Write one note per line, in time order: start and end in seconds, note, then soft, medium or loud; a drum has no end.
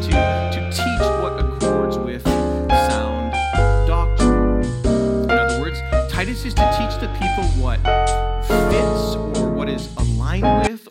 0.00 0.93 F2 medium
0.00 0.27 F3 medium
0.00 0.27 G#3 soft
0.00 0.28 D#4 medium
0.00 0.28 F4 medium
0.11 1.38 C5 medium
0.11 0.98 D#5 medium
0.11 0.79 G5 medium
0.11 kick medium
0.11 ride medium
0.75 0.99 F5 medium
0.75 open hi-hat soft
0.96 2.22 C2 medium
0.96 1.61 G4 medium
0.96 1.63 G#4 medium
0.96 1.65 D#5 medium
0.96 kick soft
0.96 open hi-hat soft
1.40 kick medium
1.61 2.00 F3 medium
1.61 2.00 G#3 medium
1.61 2.01 D#4 medium
1.61 2.01 G4 medium
1.61 2.23 G#4 soft
1.61 2.13 C5 medium
1.61 closed hi-hat soft
2.25 3.51 D2 medium
2.25 3.25 F3 medium
2.25 3.25 C4 medium
2.25 3.25 D4 medium
2.25 3.26 G#4 medium
2.25 kick soft
2.25 snare soft
2.25 open hi-hat soft
2.69 3.52 C5 medium
2.69 3.52 F5 medium
2.69 3.36 G#5 loud
2.69 kick medium
2.90 closed hi-hat soft
3.33 3.55 G5 medium
3.33 open hi-hat soft
3.53 4.59 G1 medium
3.53 4.15 F5 medium
3.53 kick soft
3.53 open hi-hat soft
3.58 4.81 G#4 medium
3.58 4.22 B4 medium
4.19 4.58 F3 medium
4.19 4.58 G#3 medium
4.19 4.59 B3 medium
4.19 4.59 D4 medium
4.19 4.70 D5 medium
4.19 closed hi-hat soft
4.23 4.82 F4 soft
4.23 4.82 B4 soft
4.62 4.82 B1 medium
4.62 open hi-hat soft
4.84 6.09 C2 medium
4.84 5.23 C3 medium
4.84 5.23 G3 medium
4.84 5.24 A#3 medium
4.84 5.24 D#4 medium
4.84 kick soft
4.84 open hi-hat soft
5.29 6.54 A#4 medium
5.29 5.89 F5 loud
5.49 closed hi-hat medium
5.92 5.97 D#5 medium
5.92 kick medium
5.92 open hi-hat soft
6.13 7.38 G1 medium
6.13 kick soft
6.13 open hi-hat soft
6.57 7.40 D#5 medium
6.57 7.17 G#5 medium
6.57 kick medium
6.57 ride medium
7.21 7.41 G5 medium
7.21 open hi-hat soft
7.42 8.67 F1 medium
7.42 kick soft
7.42 open hi-hat soft
7.85 8.73 A4 medium
7.85 8.71 D#5 medium
7.85 8.52 F#5 loud
8.07 closed hi-hat medium
8.50 9.31 C#3 medium
8.50 9.31 F3 medium
8.50 9.31 A3 medium
8.50 9.31 D#4 medium
8.50 8.65 F5 medium
8.50 open hi-hat soft
8.67 9.96 A1 medium
8.67 8.71 D5 medium
8.67 kick soft
8.67 open hi-hat soft
8.73 9.97 G#4 medium
8.73 9.98 A4 medium
8.73 9.75 D#5 medium
9.34 9.73 C#3 medium
9.34 9.74 F3 medium
9.34 9.74 A3 medium
9.34 9.74 D#4 medium
9.34 closed hi-hat soft
9.78 open hi-hat soft
9.99 10.67 A#1 medium
9.99 kick soft
9.99 open hi-hat soft
10.42 10.67 C#3 medium
10.42 10.67 G#3 medium
10.42 10.67 C4 medium
10.42 10.67 D#4 medium
10.42 10.65 G#5 medium
10.64 closed hi-hat medium